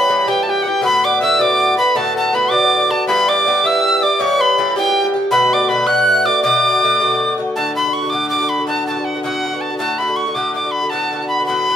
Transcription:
Already playing: B3 B4 C#5 E5 B5
0.08 G2 E3 B3 G4 A4
0.27 G2 E3 B3 G4 G5
0.43 A5
0.47 G4 G5
0.62 B3 G4 F#5
0.67 E3 G4 G5
0.81 A2 D3 B3 F#4 B4 B5
1.04 D5 D6
1.20 A2 D3 B3 F#4 E5 E6
1.38 A2 D3 B3 F#4 D5 D6
1.77 D3 B3 F#4 B4 B5
1.95 A2 D3 B3 F#4 A4 A5
2.16 A4 A5
2.33 A2 D3 B3 F#4 B4 B5
2.50 A2 D3 B3 F#4 D5 D6
2.64 D5
2.78 D5
2.89 D3 B3 F#4 A4 A5
3.07 G2 E3 B3 G4 B4 B5
3.27 D5 D6
3.45 G2 E3 B3 G4 D5
3.64 G2 E3 B3 G4 E5 E6
3.83 E5
4.01 E3 B3 G4 D5 D6
4.18 G2 E3 B3 G4 C#5 C#6
4.38 B4 B5
4.57 G2 E3 B3 G4 A4
4.75 G2 E3 B3 G4 G5
4.89 G4
5.04 G4
5.14 E3 B3 G4
5.31 B2 D3 A3 F#4 B4 B5
5.53 D5 D6
5.69 B2 D3 A3 F#4 B4 B5
5.87 B2 D3 A3 F#4 F#5 F#6
6.09 E5
6.25 D3 A3 F#4 D5 D6
6.43 B2 D3 A3 F#4 D5 D6
6.82 B2 D3 A3 F#4
7.00 B2 D3 A3 F#4
7.38 D3 A3 F#4
7.56 A2 D3 A3 F#4 A5
7.75 A2 D3 A3 F#4 B5
7.84 D3 A3 F#4
7.93 C#6
8.02 D3 A3 F#4
8.10 A2 D3 A3 D6
8.14 F#4
8.30 A2 D3 A3 D6
8.34 F#4
8.40 D3 A3 F#4
8.49 B5
8.58 D3 A3 F#4
8.67 A2 D3 B3 F#4 A5
8.87 A2 D3 B3 F#4 A5
8.97 D3 B3 F#4
9.04 F#5
9.14 D3 B3 F#4
9.23 A2 D3 B3 F#4 F#5
9.44 A2 D3 B3 F#4
9.53 D3 B3 F#4
9.61 A5
9.70 D3 B3 F#4
9.78 A2 D3 A3 F#4 A5
9.98 A2 D3 A3 F#4 B5
10.07 D3 A3 F#4
10.16 C#6
10.26 D3 A3 F#4
10.35 A2 D3 A3 F#4 D6
10.54 A2 D3 A3 F#4 D6
10.64 D3 A3 F#4
10.71 B5
10.81 D3 A3 F#4
10.90 A2 D3 B3 F#4 A5
11.11 A2 D3 B3 F#4
11.21 D3 B3 F#4
11.28 B5
11.39 D3 B3 F#4
11.46 A2 D3 B3 F#4 B5
11.68 A2 D3 B3 F#4

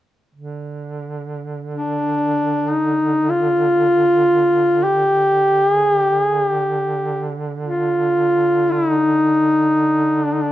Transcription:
0.35 D3
1.74 D4
2.69 D#4
3.29 F4
4.84 G4
5.72 G#4
5.96 G4
6.21 G#4
6.45 G4
7.64 F4
8.72 E4
8.90 D#4
10.25 D4
10.33 D#4
10.42 D4

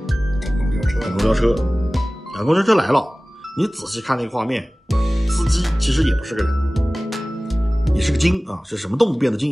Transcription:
Already playing: D3 F#3 G3 B3 D4 F#4 A4 B4 D6
0.09 G1 G6, kick, closed hi-hat
0.46 F#1, closed hi-hat
0.83 G1 F#6, kick, closed hi-hat
1.02 E6, cross-stick
1.19 F1 D#3 F3 A3 C4 F4 G4 A4 D#6, clap, closed hi-hat
1.23 D#5
1.55 B1 F3 C4 G4 A4, closed hi-hat
1.59 C5
1.94 B5, kick, snare
2.26 C6
2.33 C#6
2.70 D6
3.44 E6
4.89 A1 C#3 E3 A3 E4 G#4 B4 C#6, kick, closed hi-hat, crash
4.94 C#5
5.28 E6, closed hi-hat
5.46 kick, cross-stick
5.65 clap, closed hi-hat
6.02 F#6, kick, closed hi-hat
6.39 C#2 E6, closed hi-hat
6.74 E2 A3 E4 G#4 B4, kick, closed hi-hat
6.78 E5
6.95 cross-stick
7.13 E6, clap, closed hi-hat
7.50 A1, closed hi-hat
7.85 D2 D3 F#3 D4 E4 F#4 A4, kick, closed hi-hat
7.90 C#5
8.24 closed hi-hat

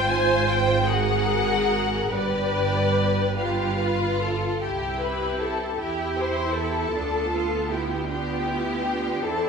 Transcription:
Already playing: G#1 G#2 F4 C5
0.09 G#5
0.49 G5
0.86 F#4 G#4 A#4 F#5
2.12 G1 G2 G4 B4 D5
3.37 F4 G4 F5
3.80 B4
4.22 A4
4.62 C2 C4 E4 G4 G5
5.01 B4 B5
5.39 A4 A5
5.79 E2 E4 G4 G5
6.18 C5 C6
6.56 A4 A5
6.94 D2 B3 D4 F4
7.32 F4
7.70 E4 G4 G5
8.09 B3 D4 F4 G4 G5
8.46 E4
8.85 D4
9.23 E2 C4 E4 A4 A5

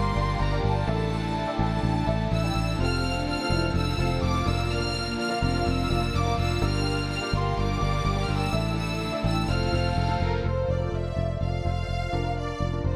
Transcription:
Already playing: G1 G2 F3 G3 A#3 D4 F4 G4 A#4 D5 F5 C6
0.14 G1 F3 A#3 D4 G4 A#4 D5 F5
0.38 G1 G2 D3 F3 A#3 D4 A#4 A#5
0.52 G4 A#4 D5 F5
0.62 G1 F3 A#3 D4 A#4 A5
0.86 A1 A2 D3 A3 D4 E4 A4 D5 E5
1.10 A3 D4 E4 A4
1.34 A2 D3 A3 D4 E4 A4
1.47 E4 A4 D5 G5
1.59 A1 A3 D4 E4 A4 D5 G5 A5
1.83 A1
2.06 A1 A3 D4 E4 A4 D5 E5
2.31 A1 A2 D3 A3 D4 E4 A4 E6
2.43 E4 A4 D5 G5
2.54 A1 A3 D4 E4 A4
2.78 F1 F2 C3 F3 A3 C4 F4 A4 C5 F5 F6
3.02 F3 A3 C4 A4
3.15 D3 D4
3.27 F2 C3 F3 A3 C4 A4 F6
3.39 F4 A4 C5 F5
3.50 F1 E3 F3 A3 C4 E4 F4 A4 C5 F5
3.74 F1 D3 D4 E6
3.98 F1 C3 F3 A3 C4 F4 A4 C5 F5
4.22 F1 F2 C3 F3 A3 C4 A4 D6
4.34 F4 A4 C5 F5
4.46 F1 F3 A#3 D4 F4 A#4 D5 F5 E6
4.70 F2 A#2 D3 F3 A#3 D4 F4 F6
4.94 F3 A#3 D4 F4
5.06 A#2 A#3
5.18 F2 D3 F3 A#3 D4 F4 F6
5.29 F4 A#4 D5 F5
5.41 F1 C3 F3 A#3 C4 D4 F4 A#4 D5 F5 F6
5.65 F1 C3 C4 E6
5.89 F1 A#2 F3 A#3 D4 F4 A#4 D5 F5
6.13 F1 F2 D3 F3 A#3 D4 F4 D6
6.25 F4 A#4 D5 F5
6.37 F1 F3 A#3 D4 F4 E6
6.61 G1 G2 G3 A#3 D4 F4 G4 A#4 D5 F5 F6
6.84 A#3 D4 F4
7.09 G3 A#3 D4 F4 F6
7.21 G4 A#4 D5 F5
7.32 G1 A#3 D4 F4 G4 A#4 D5 F5 C6
7.57 G1 D6
7.81 G1 A#3 D4 F4 G4 A#4 D5 F5
8.04 G1 G3 A#3 D4 F4
8.16 G4 A#4 D5 G5
8.23 F6
8.28 G1 A#3 D4 F4 E6
8.52 A1 A2 D3 A3 D4 E4 A4 D5 E5
8.76 A3 D4 E4 A4 E6
9.00 A2 D3 A3 D4 E4 A4
9.12 E4 A4 D5 E5
9.23 A1 A3 D4 E4 A4 D5 G5 E6
9.48 F1 F2 F3 A3 C4 F4 A4 C5 F5 F6
9.71 F1 C4 F4 A4 C5 F5
9.76 A3
9.96 F1 F2 F3 A3 C4 F4 A4
10.08 F4 A4 C5 F5
10.20 F1 A3 C4 F4 A4
10.24 A#4
10.44 F1 F4 A4 C5
10.68 F1 D5
10.79 F4 A4 C5
10.92 F1 E5
11.16 F1 F4 A4 D5
11.41 F1 F5
11.64 F1 F4 A4 C5
11.88 F1
12.12 F1 D4 F4 A#4
12.39 D5
12.60 F1
12.72 D4 F4 A#4
12.84 F1 C5

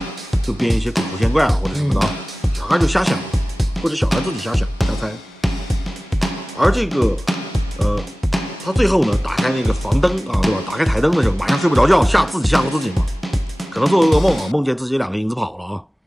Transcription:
0.17 open hi-hat, tambourine
0.33 kick, closed hi-hat
0.44 closed hi-hat, tambourine
0.60 snare
0.70 kick, closed hi-hat, tambourine
0.86 closed hi-hat
0.97 snare, clap, closed hi-hat, tambourine
1.23 kick, closed hi-hat
1.39 closed hi-hat
1.49 kick, closed hi-hat, tambourine
1.65 snare
1.75 closed hi-hat, tambourine
1.91 kick, closed hi-hat
2.02 snare, clap, closed hi-hat, tambourine
2.28 open hi-hat, tambourine
2.44 kick, closed hi-hat
2.55 closed hi-hat, tambourine
2.71 snare
2.81 kick, closed hi-hat, tambourine
2.97 closed hi-hat
3.07 snare, clap, closed hi-hat, tambourine
3.33 kick, closed hi-hat
3.49 closed hi-hat
3.60 kick, closed hi-hat, tambourine
3.76 snare
3.86 closed hi-hat, tambourine
4.02 kick, closed hi-hat
4.12 snare, clap, closed hi-hat, tambourine
4.38 open hi-hat, tambourine
4.54 kick, closed hi-hat
4.81 kick, snare, crash
5.44 kick, snare, crash
5.70 kick, closed hi-hat
5.86 snare
5.96 closed hi-hat
6.12 kick, closed hi-hat
6.22 snare, clap, closed hi-hat
6.49 closed hi-hat
6.65 kick, closed hi-hat
6.75 closed hi-hat
6.91 snare
7.02 kick, closed hi-hat
7.18 closed hi-hat
7.28 snare, clap, closed hi-hat
7.55 kick, closed hi-hat
7.71 closed hi-hat
7.81 kick, closed hi-hat
7.98 snare
8.07 closed hi-hat
8.23 kick, closed hi-hat
8.33 snare, clap, closed hi-hat
8.60 closed hi-hat
8.76 kick, closed hi-hat
8.87 closed hi-hat
9.02 snare
9.13 kick, closed hi-hat
9.28 closed hi-hat
9.39 snare, clap, closed hi-hat
9.65 kick, closed hi-hat
9.81 closed hi-hat
9.92 kick, closed hi-hat
10.07 snare
10.18 closed hi-hat
10.33 kick, closed hi-hat
10.44 snare, clap, closed hi-hat
10.70 closed hi-hat
10.86 kick, closed hi-hat
10.97 closed hi-hat
11.13 snare
11.23 kick, closed hi-hat
11.39 closed hi-hat
11.49 snare, clap, closed hi-hat
11.75 kick, closed hi-hat
11.91 closed hi-hat
12.02 kick, closed hi-hat
12.18 snare
12.28 closed hi-hat
12.44 kick, closed hi-hat
12.55 snare, clap, closed hi-hat
12.81 closed hi-hat
12.97 kick, closed hi-hat
13.08 closed hi-hat
13.23 snare
13.33 kick, closed hi-hat
13.49 closed hi-hat
13.60 snare, closed hi-hat
13.76 snare
13.86 snare, closed hi-hat
14.02 snare, closed hi-hat
14.12 kick, closed hi-hat, crash, tambourine
14.28 snare
14.38 closed hi-hat, tambourine

